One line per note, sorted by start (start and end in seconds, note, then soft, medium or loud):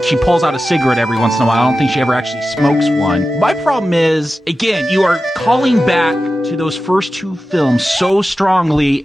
0.00 1.16 B2 medium
0.00 0.51 B4 medium
0.50 0.56 G5 medium
0.55 0.66 A5 medium
0.65 1.04 G5 medium
1.03 1.20 B5 medium
1.16 2.57 A2 medium
1.16 1.56 A5 medium
1.55 2.16 G5 medium
2.16 2.24 G5 medium
2.22 2.60 E5 medium
2.57 4.71 D3 medium
2.57 2.72 D5 medium
2.70 2.76 G5 medium
2.74 3.11 E5 medium
3.10 3.31 D5 medium
3.29 3.83 E5 medium
4.72 5.08 D5 medium
5.07 5.26 E5 medium
5.24 5.34 D5 medium
5.34 5.43 D5 medium
5.39 7.50 B2 medium
5.39 6.47 B4 medium
5.60 6.99 G3 soft
5.77 7.16 B3 soft
5.93 7.33 D4 soft
6.12 7.52 G4 soft
7.50 7.87 D5 medium
7.86 7.99 E5 medium
7.97 8.03 A5 medium
8.02 8.10 G5 medium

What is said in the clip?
She pulls out a cigarette every once in a while. I don't think she ever actually smokes one. My problem is, again, you are calling back to those first two films so strongly.